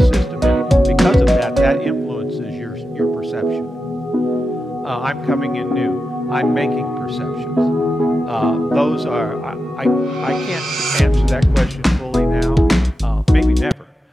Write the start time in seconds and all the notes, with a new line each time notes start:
Already playing: B3 F#4
0.00 B1 B4, kick
0.14 snare, closed hi-hat
0.42 B1 B3 D#4 F#4 B4 D#5, closed hi-hat
0.70 F#1 B3 C#4 F#4 C#5, kick, closed hi-hat
0.85 closed hi-hat
0.99 B3 C#4 F#4 B4, snare, clap, closed hi-hat
1.13 G#1 B3 C#4 F#4 B4, kick
1.28 D#5, snare, closed hi-hat
1.42 closed hi-hat
1.56 F#1 B3 C#4 F#4 B4 C#5, closed hi-hat
1.85 B3 D#4 G#4
2.99 B3 E4 G#4
3.42 B3 E4 G#4
4.13 B3 D#4 F#4
5.28 B3 C#4 F#4
5.71 B3 C#4 F#4
6.42 B3 D#4 G#4
7.56 B3 E4 G#4
7.99 B3 E4 G#4
8.42 B3 E4 G#4
8.71 B3 D#4 F#4
9.85 B3 C#4 F#4, reverse cymbal
10.28 B3 C#4 F#4
10.99 G#1 B3 D#4 G#4, kick, closed hi-hat, impact
11.14 closed hi-hat
11.28 closed hi-hat
11.42 G#1, kick
11.57 snare, closed hi-hat
11.71 closed hi-hat
11.85 B1, snare, clap, closed hi-hat
12.13 E1 B3 E4 G#4, closed hi-hat
12.42 closed hi-hat
12.56 B1 B3 E4 G#4, kick
12.71 snare, clap, closed hi-hat
12.85 closed hi-hat
12.99 G#1, closed hi-hat
13.28 B1 B3 D#4 F#4, kick, closed hi-hat
13.42 closed hi-hat
13.57 closed hi-hat